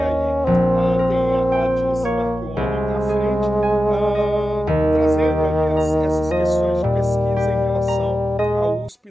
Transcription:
Already playing: harp G#1 D#2 C5 D#5 G#5, bassoon C#4
0.45 harp A#1, bassoon C4
0.99 harp A#4
1.52 harp G5
2.04 bassoon A#3, harp C#5
2.56 harp C2, bassoon G#3
3.09 harp G#4
3.63 harp G#5
4.15 harp D#5
4.67 harp D#2, bassoon D#3
5.22 harp G4
5.77 harp A#5
6.31 bassoon F3, harp D#5
6.83 harp A#2, bassoon G3
7.36 harp G4
7.88 harp A#5
8.39 bassoon G#3, harp D#5

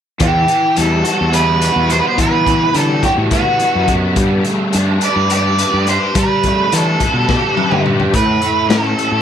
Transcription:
0.20 fingered electric bass E2, overdriven electric guitar E3, lead electric guitar G4, kick, closed hi-hat
0.48 overdriven electric guitar E3, closed hi-hat
0.76 fingered electric bass E2, overdriven electric guitar G3, lead electric guitar A4, closed hi-hat
1.04 overdriven electric guitar F#4, closed hi-hat
1.21 fingered electric bass E2
1.33 overdriven electric guitar B3, lead electric guitar B4, closed hi-hat
1.61 overdriven electric guitar F#4, closed hi-hat
1.76 fingered electric bass E2
1.90 overdriven electric guitar B3, lead electric guitar C5, closed hi-hat
1.99 lead electric guitar B4
2.07 lead electric guitar C5
2.18 fingered electric bass E3, overdriven electric guitar E3, lead electric guitar B4, kick, closed hi-hat
2.46 overdriven electric guitar E3, kick, closed hi-hat
2.74 fingered electric bass D3, overdriven electric guitar G3, lead electric guitar A4, closed hi-hat
3.03 overdriven electric guitar F#4, lead electric guitar G4, kick, closed hi-hat
3.18 fingered electric bass A2
3.31 overdriven electric guitar B3, lead electric guitar F#4, kick, closed hi-hat
3.60 overdriven electric guitar F#4, closed hi-hat
3.75 fingered electric bass F#2
3.88 overdriven electric guitar B3, kick, closed hi-hat
4.16 fingered electric bass G2, overdriven electric guitar G3, kick, closed hi-hat
4.45 overdriven electric guitar A3, closed hi-hat
4.73 fingered electric bass G2, overdriven electric guitar D4, closed hi-hat
5.01 overdriven electric guitar B4, lead electric guitar D5, closed hi-hat
5.16 fingered electric bass G2
5.30 overdriven electric guitar G4, closed hi-hat
5.35 lead electric guitar D5
5.58 overdriven electric guitar B4, closed hi-hat
5.74 fingered electric bass G2
5.87 overdriven electric guitar G4, lead electric guitar C5, closed hi-hat
6.15 fingered electric bass G3, overdriven electric guitar G3, lead electric guitar B4, kick, closed hi-hat
6.43 overdriven electric guitar A3, kick, closed hi-hat
6.72 fingered electric bass E3, overdriven electric guitar D4, lead electric guitar A4, closed hi-hat
7.00 overdriven electric guitar B4, kick, closed hi-hat
7.13 fingered electric bass B2
7.29 overdriven electric guitar G4, kick, snare
7.57 overdriven electric guitar B4, high tom
7.71 fingered electric bass G2, mid tom
7.86 overdriven electric guitar G4, mid tom
8.00 floor tom
8.13 overdriven electric guitar A2, fingered electric bass A2, lead electric guitar B4, kick, closed hi-hat
8.41 overdriven electric guitar A3, closed hi-hat
8.69 fingered electric bass A2, overdriven electric guitar C#4, lead electric guitar A4, snare, closed hi-hat
8.98 overdriven electric guitar A4, closed hi-hat
9.12 fingered electric bass A2

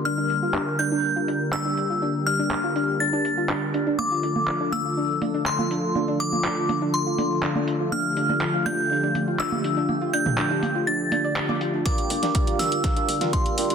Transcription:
Already playing: analog synth pad D3 G3 A#3 A#4
0.05 synth pluck D4, analog synth pad G4, synth bell F6
0.18 synth pluck D4
0.30 open hi-hat
0.42 synth pluck F4
0.54 synth pluck D4, clap
0.79 synth pluck D4, synth bell G6, open hi-hat
0.92 synth pluck D4
1.16 synth pluck F4
1.28 synth pluck D4, open hi-hat
1.53 synth pluck D4, synth bell E6, clap
1.65 synth pluck D4
1.77 open hi-hat
1.90 synth pluck F4
2.02 synth pluck D4
2.27 synth pluck D4, synth bell F6, open hi-hat
2.39 synth pluck D4
2.51 clap
2.64 synth pluck F4
2.76 synth pluck D4, open hi-hat
3.00 synth pluck D4, synth bell A6
3.13 synth pluck D4
3.25 open hi-hat
3.38 synth pluck F4
3.49 synth pluck D4, clap
3.74 synth pluck D4, open hi-hat
3.87 synth pluck D4
3.99 analog synth pad D3 F3 A3 F4 A4, synth bell D6, high conga
4.11 synth pluck F4
4.23 synth pluck D4, open hi-hat
4.36 high conga
4.48 synth pluck D4, clap
4.60 synth pluck D4
4.72 synth bell E6, open hi-hat, high conga
4.85 synth pluck F4
4.97 synth pluck D4
5.22 synth pluck D4, open hi-hat, high conga
5.34 synth pluck D4
5.46 synth bell C6, clap
5.59 synth pluck F4, high conga
5.71 synth pluck D4, open hi-hat
5.95 synth pluck D4, high conga
6.08 synth pluck D4
6.20 synth bell D6, open hi-hat
6.33 synth pluck F4, high conga
6.44 synth pluck D4, clap
6.69 synth pluck D4, open hi-hat, high conga
6.82 synth pluck D4
6.94 synth bell C6
7.06 synth pluck F4
7.18 synth pluck D4, open hi-hat, high conga
7.43 synth pluck D4, clap
7.55 synth pluck D4, high conga
7.68 open hi-hat
7.80 synth pluck F4
7.92 synth pluck D4, analog synth pad G4, synth bell F6, high conga
8.17 synth pluck D4, open hi-hat
8.29 synth pluck D4, high conga
8.41 clap
8.54 synth pluck F4
8.66 synth pluck D4, synth bell G6, open hi-hat, high conga
8.91 synth pluck D4
9.03 synth pluck D4
9.15 open hi-hat, high conga
9.28 synth pluck F4
9.39 synth pluck D4, synth bell E6, clap
9.52 high conga
9.64 synth pluck D4, open hi-hat
9.77 synth pluck D4
9.89 high conga
10.01 synth pluck F4
10.13 synth pluck D4, synth bell G6, open hi-hat
10.26 mid tom, high conga
10.38 synth pluck D4, clap
10.51 synth pluck D4
10.63 open hi-hat, high conga
10.75 synth pluck F4
10.87 synth pluck D4, synth bell A6
11.12 synth pluck D4, open hi-hat, high conga
11.24 synth pluck D5
11.36 clap
11.49 synth pluck D5, high conga
11.61 synth pluck F4, open hi-hat
11.74 synth pluck D4
11.86 analog synth pad D3 G3 A#3 F4 G4, supersaw synth F4 G4 A#4 D5 F5, synth bell D6, kick, snare, closed hi-hat
11.98 supersaw synth F4 G4 A#4 D5 G5, closed hi-hat
12.10 analog synth bass G1, synth pluck D4, open hi-hat
12.23 synth pluck D4, supersaw synth F4 G4 A#4 D5 G5, snare, closed hi-hat
12.35 supersaw synth F4 G4 A#4 D5 F5, kick, closed hi-hat
12.47 synth pluck F4, closed hi-hat
12.59 analog synth bass G1, synth pluck D4, supersaw synth A#4, synth bell E6, snare, open hi-hat
12.72 closed hi-hat
12.84 synth pluck D4, supersaw synth F4 G4 A#4 D5 F5, kick, snare, closed hi-hat
12.96 synth pluck D4, supersaw synth F4 G4 A#4 D5 F5, closed hi-hat
13.08 analog synth bass G1, open hi-hat
13.21 supersaw synth F4 G4 A#4 D5 F5, synth pluck F4, snare, closed hi-hat
13.33 synth pluck D4, synth bell C6, kick, closed hi-hat
13.46 closed hi-hat
13.58 analog synth bass G1, synth pluck D4, supersaw synth F4 G4 A#4 D5 F5, open hi-hat
13.70 synth pluck D4, closed hi-hat

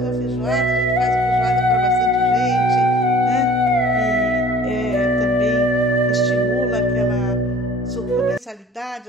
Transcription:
Already playing: ambient pad B1 B2, kalimba B4
0.46 native american-style wooden flute E5
0.96 native american-style wooden flute F#5
2.49 native american-style wooden flute G5
3.02 native american-style wooden flute F#5
3.67 native american-style wooden flute E5
4.92 native american-style wooden flute D5
8.08 native american-style wooden flute B4
8.19 native american-style wooden flute C#5
8.31 native american-style wooden flute D5

